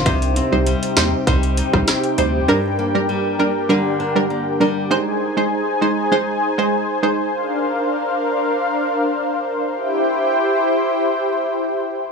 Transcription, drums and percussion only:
0.06 kick, closed hi-hat
0.22 closed hi-hat
0.36 closed hi-hat
0.67 closed hi-hat
0.83 closed hi-hat
0.97 cross-stick, snare, closed hi-hat
1.27 kick, closed hi-hat
1.43 closed hi-hat
1.57 closed hi-hat
1.73 kick, cross-stick
1.88 cross-stick, snare, closed hi-hat
2.04 closed hi-hat
2.18 closed hi-hat

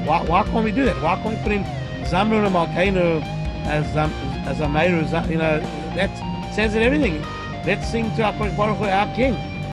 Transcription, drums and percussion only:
0.07 crash
0.27 kick
0.46 kick, crash
0.86 kick, crash
1.26 crash
1.46 kick
1.65 crash
2.06 kick, crash
2.45 snare, crash
2.85 kick, crash
3.25 crash
3.45 kick
3.65 kick, snare
3.85 floor tom
4.05 kick, splash, crash
4.45 crash
4.65 kick
4.84 crash
5.24 kick, crash
5.64 snare, crash
6.04 kick, crash
6.43 crash
6.64 kick
6.83 kick, crash
7.03 kick
7.23 crash
7.63 crash
7.83 kick
8.04 crash
8.43 kick, crash
8.83 snare, crash
9.23 kick, crash
9.62 crash

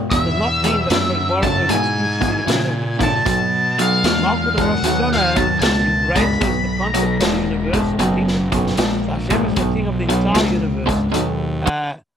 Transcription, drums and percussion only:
0.11 kick, closed hi-hat
0.64 closed hi-hat
0.90 snare, closed hi-hat
1.43 kick, closed hi-hat
1.69 closed hi-hat
2.22 kick, closed hi-hat
2.48 snare, closed hi-hat
3.01 kick, closed hi-hat
3.26 kick, closed hi-hat
3.79 closed hi-hat
4.04 snare, closed hi-hat
4.58 kick, closed hi-hat
4.84 closed hi-hat
5.12 snare
5.36 kick, closed hi-hat
5.62 snare, closed hi-hat
6.16 kick, closed hi-hat
6.41 kick, closed hi-hat
6.94 closed hi-hat
7.21 snare, closed hi-hat
7.74 kick, closed hi-hat
7.99 closed hi-hat
8.28 snare
8.52 kick, closed hi-hat
8.67 snare
8.77 snare, closed hi-hat
9.30 kick, closed hi-hat
9.56 kick, closed hi-hat
10.10 closed hi-hat
10.35 snare, closed hi-hat
10.89 kick, closed hi-hat
11.14 closed hi-hat
11.67 closed hi-hat

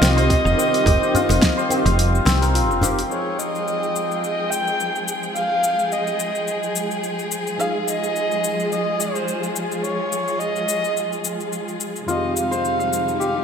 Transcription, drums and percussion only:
0.02 snare, open hi-hat, djembe slap, cabasa
0.18 open hi-hat, cabasa
0.30 kick, open hi-hat, cabasa
0.46 cabasa
0.59 cabasa
0.74 open hi-hat, cabasa
0.86 kick, open hi-hat, cabasa
1.03 cabasa
1.15 open hi-hat, djembe bass, cabasa
1.29 open hi-hat, djembe slap, djembe tone, cabasa
1.42 kick, snare, open hi-hat, cabasa
1.59 cabasa
1.70 open hi-hat, djembe tone, cabasa
1.86 open hi-hat, cabasa
1.99 open hi-hat, cabasa
2.15 cabasa
2.25 snare, open hi-hat, djembe tone, cabasa
2.42 open hi-hat, djembe slap, cabasa
2.55 open hi-hat, cabasa
2.71 djembe slap, djembe tone, cabasa
2.82 open hi-hat, djembe bass, cabasa
2.99 open hi-hat, cabasa
3.11 cabasa
3.39 cabasa
3.55 cabasa
3.68 cabasa
3.83 cabasa
3.96 cabasa
4.11 cabasa
4.24 cabasa
4.52 cabasa
4.68 cabasa
4.80 cabasa
4.96 cabasa
5.08 cabasa
5.23 cabasa
5.36 cabasa
5.64 cabasa
5.79 cabasa
5.92 cabasa
6.07 cabasa
6.20 cabasa
6.35 cabasa
6.48 cabasa
6.63 cabasa
6.75 cabasa
6.91 cabasa
7.04 cabasa
7.19 cabasa
7.31 cabasa
7.47 cabasa
7.60 cabasa
7.88 cabasa
8.04 cabasa
8.16 cabasa
8.32 cabasa
8.44 cabasa
8.60 cabasa
8.72 cabasa
9.00 cabasa
9.16 cabasa
9.28 cabasa
9.43 cabasa
9.56 cabasa
9.72 cabasa
9.84 cabasa
10.12 cabasa
10.28 cabasa
10.40 cabasa
10.56 cabasa
10.68 cabasa
10.84 cabasa
10.97 cabasa
11.12 cabasa
11.24 cabasa
11.40 cabasa
11.53 cabasa
11.68 cabasa
11.80 cabasa
11.96 cabasa
12.09 cabasa
12.37 cabasa
12.52 cabasa
12.65 cabasa
12.80 cabasa
12.93 cabasa
13.08 cabasa
13.21 cabasa

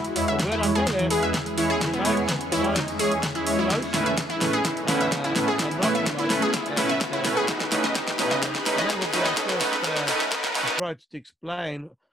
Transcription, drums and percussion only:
0.04 closed hi-hat
0.16 open hi-hat
0.28 closed hi-hat
0.39 kick, snare, closed hi-hat
0.52 closed hi-hat
0.63 open hi-hat
0.75 closed hi-hat
0.87 kick, snare, closed hi-hat
0.99 closed hi-hat
1.10 open hi-hat
1.23 closed hi-hat
1.34 kick, snare, closed hi-hat
1.46 closed hi-hat
1.58 open hi-hat
1.81 kick, snare, closed hi-hat
1.93 closed hi-hat
2.05 open hi-hat
2.17 closed hi-hat
2.29 kick, snare, closed hi-hat
2.41 closed hi-hat
2.52 open hi-hat
2.64 closed hi-hat
2.76 kick, snare, closed hi-hat
2.88 closed hi-hat
2.99 open hi-hat
3.12 closed hi-hat
3.23 kick, snare, closed hi-hat
3.35 closed hi-hat
3.47 open hi-hat
3.70 kick, snare, closed hi-hat
3.82 closed hi-hat
3.94 snare, open hi-hat
4.06 closed hi-hat
4.17 kick, snare, closed hi-hat
4.30 closed hi-hat
4.41 snare, open hi-hat
4.53 closed hi-hat
4.65 kick, snare, closed hi-hat
4.77 closed hi-hat
4.88 snare, open hi-hat
5.01 closed hi-hat
5.12 kick, snare, closed hi-hat
5.24 closed hi-hat
5.36 snare, open hi-hat
5.59 kick, snare, closed hi-hat
5.71 closed hi-hat
5.83 snare, open hi-hat
5.95 closed hi-hat
6.06 kick, snare, closed hi-hat
6.19 closed hi-hat
6.30 snare, open hi-hat
6.42 closed hi-hat
6.54 kick, snare, closed hi-hat
6.66 closed hi-hat
6.77 snare, open hi-hat
6.89 closed hi-hat
7.01 kick, snare, closed hi-hat
7.13 closed hi-hat
7.25 snare, open hi-hat
7.48 kick, snare, closed hi-hat
7.60 snare, closed hi-hat
7.72 snare, open hi-hat
7.84 snare, closed hi-hat
7.95 kick, snare, closed hi-hat
8.07 snare, closed hi-hat
8.19 snare, open hi-hat
8.31 snare, closed hi-hat
8.43 kick, snare, closed hi-hat
8.55 snare, closed hi-hat
8.66 snare, open hi-hat
8.78 snare, closed hi-hat
8.90 kick, snare, closed hi-hat
9.02 snare, closed hi-hat
9.13 snare, open hi-hat
9.26 snare
9.37 kick, snare, closed hi-hat
9.49 snare, closed hi-hat
9.61 snare, open hi-hat
9.73 snare, closed hi-hat
9.84 kick, snare, closed hi-hat
9.96 snare, closed hi-hat
10.08 snare, open hi-hat
10.20 snare, closed hi-hat
10.32 kick, snare, closed hi-hat
10.44 snare, closed hi-hat
10.55 snare, open hi-hat
10.68 snare, closed hi-hat

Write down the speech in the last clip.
the word Amelech denotes or connotes closeness uh, and not remoteness as Akel does. Um, and that would be our first uh, approach to explain